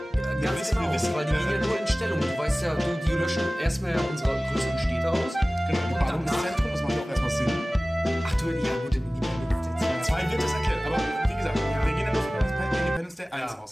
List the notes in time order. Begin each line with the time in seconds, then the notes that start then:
0.00 A#4
0.14 C2 C5, kick
0.43 F4 A4 C5, snare
0.59 E5, snare
0.72 F2 F5, kick
1.03 F4 A4 C5, snare
1.13 E5
1.18 D5
1.31 C2 C5, kick
1.60 F4 A4 C5 E5, snare
1.89 F2 C5, kick
2.18 F4 A4 C5 E5, snare
2.48 C2 D5, kick
2.77 F4 A4 C5, snare
3.07 F2 C5, kick
3.36 F4 A4 C5, snare
3.66 C2, kick
3.94 F4 A4 C5 F5, snare
4.23 C2 E5, kick, crash
4.54 E4 G4 C5, snare
4.83 E2 E5, kick
5.13 E4 G4 C5, snare
5.35 F5 G5
5.42 F2, kick
5.72 C4 F4 A4, snare
5.95 C5
6.01 C2, kick
6.26 F5
6.31 C4 F4 A4, snare
6.53 D5
6.58 D2, kick
6.85 D4 F4 A4 D5, snare
7.13 D2 D5, kick
7.46 D4 F4 A4, snare
7.72 E2 E5, kick
8.05 B3 E4 G4, snare
8.19 snare
8.31 B1 B4, kick
8.63 B3 E4 G4, snare
8.91 A1 E4, kick
9.22 C4 E4 A4, snare
9.50 E2, kick
9.75 F5
9.80 C4 E4 A4 E5, snare
10.08 D2 A4 F#5, kick
10.37 D4 F#4 A4 B5, snare
10.65 A1 A5, kick
10.93 D4 F#4 A4 G5, snare
11.22 G1 A4 F5, kick
11.54 D4 G4 B4 E5, snare
11.79 E5
11.83 B1, kick
12.08 D5
12.13 D4 G4 B4, snare
12.37 C2 G4 C5, kick
12.71 E4 G4 C5, snare